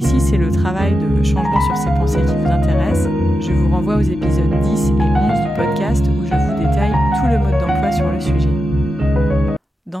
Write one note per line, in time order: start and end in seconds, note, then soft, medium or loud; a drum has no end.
0.03 0.40 C#2 medium
0.03 0.68 D#3 medium
0.03 4.50 F3 medium
0.03 0.68 G#3 medium
0.03 4.50 B3 medium
0.03 0.68 C#4 medium
0.03 4.49 D#4 medium
0.03 0.68 F4 loud
0.03 4.49 A#4 medium
0.03 2.13 C#5 medium
0.50 0.61 F2 medium
0.79 0.91 F2 medium
0.79 1.43 D#3 medium
0.79 1.43 G#3 medium
0.79 1.43 C#4 medium
0.79 1.43 G#4 loud
0.95 muted fingered electric bass stroke soft
1.09 1.33 C#2 medium
1.37 1.46 G#5 medium
1.45 1.54 A#5 medium
1.52 1.67 C#2 medium
1.52 2.04 D#3 medium
1.52 2.04 G#3 medium
1.52 2.05 C#4 medium
1.52 2.05 G#4 medium
1.56 1.70 B5 loud
1.70 1.84 F#5 medium
1.70 muted fingered electric bass stroke soft
1.85 2.08 C#2 medium
1.85 2.00 F5 medium
2.01 2.14 G#4 medium
2.12 2.27 C#2 medium
2.12 2.77 D#3 medium
2.12 2.77 G#3 medium
2.12 2.77 C#4 medium
2.12 2.78 F4 medium
2.12 2.30 B4 medium
2.12 4.51 C#5 medium
2.28 2.43 D#5 medium
2.45 2.81 C#2 medium
2.45 2.60 F5 medium
2.62 2.75 D#5 medium
2.73 2.89 C#5 medium
2.87 3.01 F2 medium
2.87 3.39 D#3 medium
2.87 3.39 G#3 medium
2.87 3.39 C#4 medium
2.87 3.39 F4 medium
2.91 3.04 B4 medium
3.05 3.60 A#4 medium
3.19 3.31 F2 medium
3.34 muted fingered electric bass stroke soft
3.47 3.73 C#2 medium
3.47 4.11 D#3 medium
3.47 4.12 G#3 medium
3.47 4.12 C#4 medium
3.47 4.12 F4 medium
3.95 4.06 C#2 medium
4.11 muted fingered electric bass stroke soft
4.22 4.47 C#2 medium
4.22 4.50 D#3 medium
4.22 4.50 G#3 medium
4.22 4.51 C#4 medium
4.22 4.51 F4 loud
4.51 4.65 C#2 medium
4.51 5.41 D#3 medium
4.51 9.57 F#3 medium
4.51 5.41 G#3 medium
4.51 5.41 C#4 medium
4.51 7.19 C#4 medium
4.51 5.42 F4 medium
4.51 9.57 A#4 medium
4.51 9.57 C#5 medium
4.51 7.19 F5 medium
4.83 5.19 C#2 medium
5.00 5.13 G#5 medium
5.15 5.29 F#5 medium
5.28 5.39 A#2 medium
5.28 5.43 F5 medium
5.45 5.59 D#5 medium
5.56 5.69 A#2 medium
5.56 6.21 D#3 medium
5.56 6.21 G#3 medium
5.56 6.21 C#4 medium
5.56 6.21 F4 medium
5.56 5.67 A#4 medium
5.73 muted fingered electric bass stroke soft
5.88 6.11 C#2 medium
6.31 6.44 C#2 medium
6.31 6.83 D#3 medium
6.31 6.83 G#3 medium
6.31 6.83 C#4 medium
6.31 6.83 G#4 medium
6.31 6.47 F#5 medium
6.48 6.62 E5 medium
6.48 muted fingered electric bass stroke soft
6.62 6.85 C#2 medium
6.62 6.78 F5 medium
6.81 6.93 G#5 medium
6.91 7.04 C#2 medium
6.91 7.21 D#3 medium
6.91 7.21 G#3 medium
6.91 7.22 C#4 medium
6.91 7.22 F#4 medium
6.91 7.08 A#5 medium
7.12 7.24 F#5 medium
7.21 7.57 C#2 medium
7.21 9.57 B3 medium
7.21 9.57 D#4 medium
7.21 7.38 F5 medium
7.40 7.53 A#4 medium
7.52 7.67 C#5 medium
7.66 7.79 D#2 medium
7.66 8.17 D#3 medium
7.66 8.17 G#3 medium
7.66 8.17 C#4 medium
7.66 8.18 F4 medium
7.66 7.82 F#5 medium
7.83 7.97 F5 medium
7.97 8.08 D#2 medium
7.97 8.07 C#5 medium
8.12 muted fingered electric bass stroke soft
8.25 8.50 C#2 medium
8.25 8.89 D#3 medium
8.25 8.90 G#3 medium
8.25 8.90 C#4 medium
8.25 8.90 F4 medium
8.71 8.83 C#2 medium
8.87 muted fingered electric bass stroke soft
8.99 9.24 C#2 medium
8.99 9.51 D#3 medium
8.99 9.51 G#3 medium
8.99 9.52 C#4 medium
8.99 9.51 G#4 medium
8.99 9.16 D#5 medium
9.16 9.30 B4 medium
9.30 9.43 C#2 medium
9.30 9.46 C#5 medium
9.48 9.57 D#5 medium